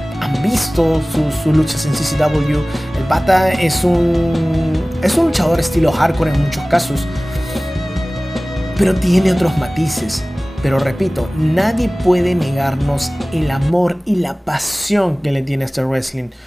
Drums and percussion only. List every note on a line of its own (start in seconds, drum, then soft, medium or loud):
0.14 ride medium
0.34 snare loud
0.34 ride medium
0.54 kick medium
0.54 snare soft
0.54 ride soft
0.74 kick medium
0.74 ride medium
0.94 kick loud
0.94 ride medium
1.14 snare loud
1.14 ride medium
1.34 kick loud
1.34 open hi-hat medium
1.34 ride medium
1.54 kick loud
1.54 hi-hat pedal medium
1.54 ride medium
1.74 ride medium
1.93 snare loud
1.93 ride medium
2.14 kick medium
2.14 ride soft
2.34 kick medium
2.34 ride medium
2.54 kick loud
2.54 ride medium
2.74 snare loud
2.74 ride medium
2.94 kick medium
2.94 open hi-hat medium
2.94 ride medium
3.14 kick loud
3.14 hi-hat pedal medium
3.14 ride medium
3.35 ride medium
3.53 snare loud
3.53 ride medium
3.74 kick medium
3.74 snare soft
3.74 ride soft
3.94 kick medium
3.94 ride medium
4.15 kick loud
4.15 ride medium
4.34 snare loud
4.34 ride medium
4.54 kick medium
4.54 open hi-hat medium
4.54 ride medium
4.74 kick loud
4.74 hi-hat pedal medium
4.74 ride medium
4.95 ride medium
5.13 snare loud
5.13 ride medium
5.34 kick medium
5.34 ride soft
5.54 kick medium
5.54 ride medium
5.74 kick loud
5.74 ride medium
5.94 snare loud
5.94 ride medium
6.14 kick medium
6.14 open hi-hat medium
6.14 ride medium
6.34 kick loud
6.34 hi-hat pedal medium
6.34 ride medium
6.54 ride medium
6.74 snare loud
6.74 ride medium
6.95 kick medium
6.95 snare soft
6.95 ride soft
7.15 kick medium
7.15 ride medium
7.35 kick medium
7.35 ride medium
7.55 snare loud
7.55 ride medium
7.75 kick medium
7.75 open hi-hat medium
7.75 ride medium
7.96 kick loud
7.96 hi-hat pedal medium
7.96 ride medium
8.16 ride medium
8.35 snare loud
8.35 ride medium
8.56 kick medium
8.56 ride soft
8.76 kick medium
8.76 ride medium
8.96 kick loud
8.96 ride medium
9.16 snare medium
9.27 snare medium
9.36 snare loud
9.47 snare loud
9.57 kick loud
9.57 closed hi-hat medium
9.77 closed hi-hat medium
9.97 snare loud
9.97 closed hi-hat medium
10.17 kick medium
10.17 snare soft
10.17 closed hi-hat medium
10.37 kick medium
10.37 closed hi-hat medium
10.58 kick medium
10.58 closed hi-hat medium
10.78 snare medium
10.78 closed hi-hat medium
10.98 closed hi-hat medium
11.19 kick loud
11.19 closed hi-hat medium
11.39 closed hi-hat medium
11.58 snare loud
11.58 closed hi-hat medium
11.79 kick medium
11.79 closed hi-hat medium
12.00 kick medium
12.00 closed hi-hat medium
12.20 closed hi-hat medium
12.40 snare loud
12.40 closed hi-hat medium
12.60 closed hi-hat medium
12.81 kick loud
12.81 closed hi-hat medium
13.00 closed hi-hat medium
13.20 snare loud
13.20 closed hi-hat medium
13.41 kick medium
13.41 closed hi-hat medium
13.61 kick medium
13.61 closed hi-hat medium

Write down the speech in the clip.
han visto sus, luchas en CCW. El pata es un, es un luchador estilo hardcore en muchos casos, pero tiene otros matices. Pero repito, nadie puede negarnos el amor y la pasión que le tiene este wrestling,